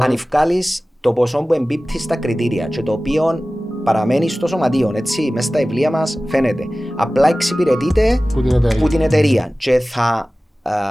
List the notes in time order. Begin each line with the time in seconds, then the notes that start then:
1.50 D#3 G#3 A#3 B3 G#4 C#6
1.90 B5
3.10 F#3 A#3 C#4 G#4 C#6
3.71 D#6
4.30 F6
4.50 F#6
4.70 D#3 B3 C#6
5.10 B5
6.30 F3 A#3 C#4 C#6
6.91 D#6
7.31 F6
7.51 D#6
7.70 C#6
7.90 G#1 G#3 A#3 B3 D#4 A#4, kick, closed hi-hat
8.10 closed hi-hat
8.30 closed hi-hat
8.50 G#1, kick, closed hi-hat
8.70 finger snap, closed hi-hat
8.90 closed hi-hat
9.10 G#2, closed hi-hat
9.31 closed hi-hat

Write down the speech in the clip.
αν ευκάλεις το ποσό που εμπίπτει στα κριτήρια και το οποίο παραμένει στο σωματείο, έτσι, μέσα στα βιβλία μας φαίνεται. Απλά εξυπηρετείται Που την εταιρεία. που την εταιρεία και θα α,